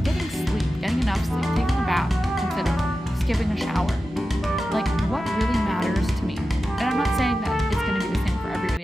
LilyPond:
<<
  \new Staff \with { instrumentName = "Muted trumpet" } { \time 4/4 \key e \minor \tempo 4 = 110 r2 r16 b16 d'16 fis'16 g'16 fis'16 d'16 fis'16 | g'16 fis'16 e'16 cis'16 d'8 r2 r8 | d''16 bes'16 g'16 d'16 e'2 r4 | g'4. a'8 bes'8 r8 a'4 | }
  \new Staff \with { instrumentName = "Reed electric piano" } { \time 4/4 \key e \minor r8 <e g b d' fis'>4. r16 <e g b d' a'>16 <e g b d' a'>8 r16 <e g b d' fis'>8.~ | <e g b d' fis'>16 r16 <e g b d' fis'>4. r16 <e g b d' fis'>16 <e g b d' g'>8 <d' fis'>16 <e g b d' fis'>16 <f a bes d' g'>8~ | <f a bes d' g'>16 r16 <f a bes d' g'>4. r16 <f a bes d' g'>16 <f a bes d' e'>8 g'16 <f a bes d' e'>8.~ | <f a bes d' e'>16 r16 <f bes d' a' bes'>4. r16 <f a bes d' g'>16 <f a bes d' g'>8 <d' e'>16 <f bes d' g' a'>8. | }
  \new Staff \with { instrumentName = "Slap bass" } { \clef bass \time 4/4 \key e \minor e,16 r8 d8 r16 e,16 r16 e,8. e,8. b,,8 | e,8 r16 e,8 r16 b,,16 r16 e,8 r16 e,8 r16 g,8 | g,16 r8 e8 r16 g,16 r16 g,8. g,8. d,8 | g,8 r16 g,8 r16 d,16 r16 g,8 r16 g,8 r16 g,8 | }
  \new DrumStaff \with { instrumentName = "Drums" } \drummode { \time 4/4 <cymc bd>16 ss16 cymr16 <bd cymr ss>16 <bd cymr>8 <cymr ss>16 <bd cymr>16 <bd cymr ss>8 <cymr ss>16 <bd cymr>16 <bd cymr ss>8 cymr16 <bd cymr ss>16 | <bd cymr>16 ss16 cymr16 <bd cymr ss>16 <bd cymr>8 cymr16 <bd cymr>16 <bd cymr ss>8 <cymr ss>16 <bd cymr>16 <bd cymr ss>8 cymr16 <bd cymr ss>16 | <bd cymr>16 ss16 cymr16 <bd cymr ss>16 <bd cymr>8 <cymr ss>16 <bd cymr>16 <bd cymr ss>8 <cymr ss>16 <bd cymr>16 <bd cymr ss>8 cymr16 <bd cymr ss>16 | <bd cymr>16 ss16 cymr16 <bd cymr ss>16 <bd cymr>8 cymr16 <bd cymr>16 <bd cymr ss>8 <cymr ss>16 <bd cymr>16 <bd cymr ss>8 cymr16 <bd cymr ss>16 | }
>>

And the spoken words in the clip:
Getting sleep, getting enough sleep, taking a bath instead of skipping a shower. Like, what really matters to me? And I'm not saying that it's going to be the same for everybody.